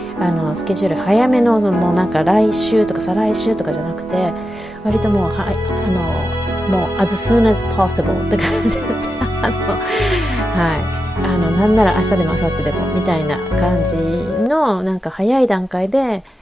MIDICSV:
0, 0, Header, 1, 5, 480
1, 0, Start_track
1, 0, Tempo, 789474
1, 1045, Time_signature, 4, 2, 24, 8
1, 3937, Tempo, 782269
1, 8838, End_track
2, 0, Start_track
2, 0, Title_t, "String section"
2, 0, Program_c, 0, 48
2, 0, Note_on_c, 0, 44, 61
2, 0, Note_on_c, 0, 56, 51
2, 0, Note_on_c, 0, 59, 53
2, 0, Note_on_c, 0, 62, 58
2, 1017, Note_off_c, 0, 62, 0
2, 1025, Note_off_c, 0, 44, 0
2, 1043, Note_on_c, 0, 52, 57
2, 1045, Note_on_c, 0, 40, 63
2, 2949, Note_off_c, 0, 59, 0
2, 2951, Note_off_c, 0, 56, 0
2, 2956, Note_off_c, 0, 52, 0
2, 2957, Note_off_c, 0, 40, 0
2, 2975, Note_on_c, 0, 76, 55
2, 2979, Note_on_c, 0, 71, 58
2, 2980, Note_on_c, 0, 80, 62
2, 2981, Note_on_c, 0, 83, 63
2, 4876, Note_off_c, 0, 76, 0
2, 4878, Note_off_c, 0, 71, 0
2, 4879, Note_off_c, 0, 80, 0
2, 4880, Note_off_c, 0, 83, 0
2, 4890, Note_on_c, 0, 78, 61
2, 4892, Note_on_c, 0, 57, 61
2, 4892, Note_on_c, 0, 76, 61
2, 4893, Note_on_c, 0, 86, 71
2, 6790, Note_off_c, 0, 76, 0
2, 6790, Note_off_c, 0, 86, 0
2, 6806, Note_on_c, 0, 85, 74
2, 6809, Note_on_c, 0, 73, 64
2, 8710, Note_off_c, 0, 78, 0
2, 8711, Note_off_c, 0, 57, 0
2, 8716, Note_off_c, 0, 85, 0
2, 8717, Note_off_c, 0, 73, 0
2, 8838, End_track
3, 0, Start_track
3, 0, Title_t, "Alto flute"
3, 0, Program_c, 1, 73
3, 0, Note_on_c, 1, 66, 85
3, 70, Note_off_c, 1, 66, 0
3, 101, Note_on_c, 1, 64, 76
3, 317, Note_off_c, 1, 64, 0
3, 340, Note_on_c, 1, 62, 87
3, 1051, Note_on_c, 1, 64, 84
3, 1061, Note_off_c, 1, 62, 0
3, 2495, Note_off_c, 1, 64, 0
3, 2982, Note_on_c, 1, 68, 89
3, 3277, Note_off_c, 1, 68, 0
3, 3306, Note_on_c, 1, 69, 80
3, 3630, Note_on_c, 1, 71, 72
3, 3639, Note_off_c, 1, 69, 0
3, 3942, Note_on_c, 1, 68, 80
3, 3951, Note_off_c, 1, 71, 0
3, 4424, Note_on_c, 1, 66, 69
3, 4434, Note_off_c, 1, 68, 0
3, 4896, Note_off_c, 1, 66, 0
3, 4900, Note_on_c, 1, 64, 90
3, 5377, Note_on_c, 1, 62, 73
3, 5387, Note_off_c, 1, 64, 0
3, 5614, Note_on_c, 1, 66, 83
3, 5623, Note_off_c, 1, 62, 0
3, 6571, Note_off_c, 1, 66, 0
3, 6811, Note_on_c, 1, 68, 82
3, 7107, Note_off_c, 1, 68, 0
3, 7128, Note_on_c, 1, 69, 86
3, 7451, Note_on_c, 1, 71, 87
3, 7460, Note_off_c, 1, 69, 0
3, 7771, Note_off_c, 1, 71, 0
3, 7775, Note_on_c, 1, 68, 74
3, 8018, Note_on_c, 1, 69, 85
3, 8027, Note_off_c, 1, 68, 0
3, 8257, Note_on_c, 1, 73, 83
3, 8266, Note_off_c, 1, 69, 0
3, 8504, Note_on_c, 1, 71, 89
3, 8513, Note_off_c, 1, 73, 0
3, 8737, Note_on_c, 1, 73, 103
3, 8746, Note_off_c, 1, 71, 0
3, 8838, Note_off_c, 1, 73, 0
3, 8838, End_track
4, 0, Start_track
4, 0, Title_t, "Grand piano"
4, 0, Program_c, 2, 0
4, 0, Control_c, 2, 64, 127
4, 0, Note_on_c, 2, 44, 59
4, 0, Note_on_c, 2, 56, 63
4, 0, Note_on_c, 2, 59, 50
4, 0, Note_on_c, 2, 62, 51
4, 0, Note_on_c, 2, 64, 67
4, 0, Note_on_c, 2, 68, 93
4, 72, Note_off_c, 2, 56, 0
4, 74, Note_off_c, 2, 59, 0
4, 76, Note_off_c, 2, 62, 0
4, 77, Note_off_c, 2, 64, 0
4, 97, Note_on_c, 2, 56, 57
4, 102, Note_on_c, 2, 59, 54
4, 103, Note_on_c, 2, 62, 50
4, 106, Note_off_c, 2, 68, 0
4, 106, Note_on_c, 2, 68, 59
4, 320, Note_off_c, 2, 56, 0
4, 322, Note_off_c, 2, 59, 0
4, 323, Note_off_c, 2, 62, 0
4, 324, Note_off_c, 2, 68, 0
4, 331, Note_on_c, 2, 56, 49
4, 335, Note_on_c, 2, 59, 42
4, 337, Note_on_c, 2, 62, 46
4, 342, Note_on_c, 2, 66, 54
4, 556, Note_off_c, 2, 56, 0
4, 558, Note_off_c, 2, 59, 0
4, 559, Note_off_c, 2, 62, 0
4, 561, Note_off_c, 2, 66, 0
4, 570, Note_on_c, 2, 56, 52
4, 573, Note_on_c, 2, 59, 54
4, 576, Note_on_c, 2, 62, 50
4, 578, Note_on_c, 2, 68, 62
4, 1022, Note_off_c, 2, 56, 0
4, 1023, Note_off_c, 2, 44, 0
4, 1024, Note_off_c, 2, 59, 0
4, 1025, Note_off_c, 2, 62, 0
4, 1026, Note_off_c, 2, 68, 0
4, 1044, Note_on_c, 2, 56, 65
4, 1045, Note_on_c, 2, 59, 68
4, 1048, Note_on_c, 2, 40, 50
4, 1049, Note_on_c, 2, 47, 49
4, 1049, Note_on_c, 2, 64, 69
4, 1051, Control_c, 2, 64, 0
4, 1051, Note_on_c, 2, 68, 74
4, 1154, Control_c, 2, 64, 127
4, 1499, Note_off_c, 2, 56, 0
4, 1500, Note_off_c, 2, 59, 0
4, 1501, Note_off_c, 2, 64, 0
4, 1503, Note_off_c, 2, 68, 0
4, 1519, Note_on_c, 2, 56, 58
4, 1522, Note_on_c, 2, 59, 50
4, 1526, Note_on_c, 2, 64, 50
4, 1529, Note_on_c, 2, 68, 64
4, 1979, Note_off_c, 2, 56, 0
4, 1980, Note_off_c, 2, 59, 0
4, 1983, Note_off_c, 2, 64, 0
4, 1984, Note_off_c, 2, 68, 0
4, 2001, Note_on_c, 2, 56, 60
4, 2002, Note_on_c, 2, 59, 54
4, 2004, Note_on_c, 2, 64, 55
4, 2011, Note_on_c, 2, 66, 67
4, 2233, Note_off_c, 2, 56, 0
4, 2234, Note_off_c, 2, 59, 0
4, 2235, Note_off_c, 2, 64, 0
4, 2238, Note_off_c, 2, 66, 0
4, 2244, Note_on_c, 2, 56, 56
4, 2248, Note_on_c, 2, 59, 52
4, 2252, Note_on_c, 2, 64, 55
4, 2254, Note_on_c, 2, 71, 58
4, 2478, Note_off_c, 2, 56, 0
4, 2480, Note_off_c, 2, 59, 0
4, 2482, Note_off_c, 2, 64, 0
4, 2483, Note_off_c, 2, 71, 0
4, 2487, Note_on_c, 2, 56, 59
4, 2490, Note_on_c, 2, 59, 58
4, 2494, Note_on_c, 2, 64, 59
4, 2497, Note_on_c, 2, 68, 72
4, 2950, Note_off_c, 2, 56, 0
4, 2951, Note_off_c, 2, 59, 0
4, 2953, Note_off_c, 2, 40, 0
4, 2953, Note_off_c, 2, 64, 0
4, 2954, Note_off_c, 2, 47, 0
4, 2955, Note_off_c, 2, 68, 0
4, 2973, Note_on_c, 2, 56, 51
4, 2976, Note_on_c, 2, 47, 45
4, 2976, Note_on_c, 2, 59, 49
4, 2977, Note_on_c, 2, 64, 45
4, 2981, Note_on_c, 2, 68, 59
4, 2985, Control_c, 2, 64, 0
4, 3092, Control_c, 2, 64, 127
4, 3430, Note_off_c, 2, 56, 0
4, 3432, Note_off_c, 2, 59, 0
4, 3432, Note_off_c, 2, 64, 0
4, 3434, Note_off_c, 2, 68, 0
4, 3453, Note_on_c, 2, 56, 56
4, 3456, Note_on_c, 2, 59, 52
4, 3458, Note_on_c, 2, 64, 52
4, 3462, Note_on_c, 2, 66, 66
4, 3672, Note_off_c, 2, 47, 0
4, 3910, Note_off_c, 2, 56, 0
4, 3912, Note_off_c, 2, 59, 0
4, 3913, Note_off_c, 2, 64, 0
4, 3915, Note_off_c, 2, 66, 0
4, 3930, Note_on_c, 2, 56, 54
4, 3932, Note_on_c, 2, 59, 46
4, 3936, Note_on_c, 2, 64, 51
4, 3938, Note_on_c, 2, 68, 59
4, 4390, Note_off_c, 2, 56, 0
4, 4391, Note_off_c, 2, 59, 0
4, 4392, Note_off_c, 2, 64, 0
4, 4394, Note_off_c, 2, 68, 0
4, 4414, Note_on_c, 2, 56, 59
4, 4419, Note_on_c, 2, 59, 53
4, 4421, Note_on_c, 2, 64, 53
4, 4425, Note_on_c, 2, 71, 67
4, 4871, Note_off_c, 2, 56, 0
4, 4873, Note_off_c, 2, 59, 0
4, 4875, Note_off_c, 2, 64, 0
4, 4877, Note_off_c, 2, 71, 0
4, 4885, Note_on_c, 2, 57, 59
4, 4886, Note_on_c, 2, 62, 53
4, 4888, Note_on_c, 2, 54, 50
4, 4892, Note_on_c, 2, 66, 61
4, 4893, Note_on_c, 2, 64, 51
4, 4905, Control_c, 2, 64, 0
4, 5021, Control_c, 2, 64, 127
4, 5347, Note_off_c, 2, 57, 0
4, 5347, Note_off_c, 2, 62, 0
4, 5351, Note_off_c, 2, 64, 0
4, 5351, Note_off_c, 2, 66, 0
4, 5371, Note_on_c, 2, 57, 62
4, 5376, Note_on_c, 2, 62, 56
4, 5376, Note_on_c, 2, 64, 56
4, 5379, Note_on_c, 2, 66, 67
4, 5588, Note_off_c, 2, 54, 0
4, 5830, Note_off_c, 2, 57, 0
4, 5832, Note_off_c, 2, 62, 0
4, 5832, Note_off_c, 2, 64, 0
4, 5834, Note_off_c, 2, 66, 0
4, 5850, Note_on_c, 2, 57, 58
4, 5854, Note_on_c, 2, 62, 54
4, 5856, Note_on_c, 2, 64, 52
4, 5858, Note_on_c, 2, 69, 64
4, 6307, Note_off_c, 2, 57, 0
4, 6309, Note_off_c, 2, 62, 0
4, 6310, Note_off_c, 2, 64, 0
4, 6311, Note_off_c, 2, 69, 0
4, 6328, Note_on_c, 2, 57, 73
4, 6328, Note_on_c, 2, 62, 70
4, 6332, Note_on_c, 2, 64, 72
4, 6336, Note_on_c, 2, 68, 74
4, 6784, Note_off_c, 2, 57, 0
4, 6784, Note_off_c, 2, 62, 0
4, 6786, Note_off_c, 2, 64, 0
4, 6788, Note_off_c, 2, 68, 0
4, 6809, Note_on_c, 2, 54, 65
4, 6811, Note_on_c, 2, 57, 55
4, 6812, Note_on_c, 2, 49, 52
4, 6815, Note_on_c, 2, 61, 57
4, 6819, Note_on_c, 2, 66, 64
4, 6820, Control_c, 2, 64, 0
4, 6911, Control_c, 2, 64, 127
4, 7265, Note_off_c, 2, 54, 0
4, 7266, Note_off_c, 2, 57, 0
4, 7268, Note_off_c, 2, 61, 0
4, 7270, Note_off_c, 2, 66, 0
4, 7286, Note_on_c, 2, 54, 66
4, 7287, Note_on_c, 2, 57, 57
4, 7292, Note_on_c, 2, 61, 60
4, 7295, Note_on_c, 2, 66, 68
4, 7506, Note_off_c, 2, 49, 0
4, 7745, Note_off_c, 2, 54, 0
4, 7745, Note_off_c, 2, 57, 0
4, 7748, Note_off_c, 2, 61, 0
4, 7749, Note_off_c, 2, 66, 0
4, 7770, Note_on_c, 2, 54, 68
4, 7775, Note_on_c, 2, 57, 56
4, 7777, Note_on_c, 2, 61, 57
4, 7779, Note_on_c, 2, 64, 65
4, 8229, Note_off_c, 2, 54, 0
4, 8232, Note_off_c, 2, 57, 0
4, 8233, Note_off_c, 2, 61, 0
4, 8234, Note_off_c, 2, 64, 0
4, 8249, Note_on_c, 2, 54, 65
4, 8250, Note_on_c, 2, 57, 63
4, 8255, Note_on_c, 2, 61, 58
4, 8258, Note_on_c, 2, 64, 75
4, 8711, Note_off_c, 2, 54, 0
4, 8712, Note_off_c, 2, 57, 0
4, 8714, Note_off_c, 2, 61, 0
4, 8715, Note_off_c, 2, 64, 0
4, 8746, Control_c, 2, 64, 0
4, 8838, End_track
5, 0, Start_track
5, 0, Title_t, "Fingered electric bass"
5, 0, Program_c, 3, 33
5, 2976, Note_on_c, 3, 28, 76
5, 3311, Note_off_c, 3, 28, 0
5, 3333, Note_on_c, 3, 28, 88
5, 3671, Note_off_c, 3, 28, 0
5, 3696, Note_on_c, 3, 28, 69
5, 4392, Note_off_c, 3, 28, 0
5, 4412, Note_on_c, 3, 32, 77
5, 4637, Note_off_c, 3, 32, 0
5, 4653, Note_on_c, 3, 28, 76
5, 4878, Note_off_c, 3, 28, 0
5, 4895, Note_on_c, 3, 30, 87
5, 5592, Note_off_c, 3, 30, 0
5, 5614, Note_on_c, 3, 30, 71
5, 5950, Note_off_c, 3, 30, 0
5, 6096, Note_on_c, 3, 32, 72
5, 6548, Note_off_c, 3, 32, 0
5, 6572, Note_on_c, 3, 28, 75
5, 6794, Note_off_c, 3, 28, 0
5, 6812, Note_on_c, 3, 30, 87
5, 7146, Note_off_c, 3, 30, 0
5, 7169, Note_on_c, 3, 30, 97
5, 7505, Note_off_c, 3, 30, 0
5, 7526, Note_on_c, 3, 30, 82
5, 8228, Note_off_c, 3, 30, 0
5, 8254, Note_on_c, 3, 33, 81
5, 8496, Note_off_c, 3, 33, 0
5, 8496, Note_on_c, 3, 30, 76
5, 8720, Note_off_c, 3, 30, 0
5, 8838, End_track
0, 0, End_of_file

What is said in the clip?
あのスケジュール早めのもうなんか来週とか再来週とかじゃなくて 割ともうはあのもう as soon as possible って感じです。あのはい。あのなんなら明日でも明後日でもみたいな感じのなんか早い段階で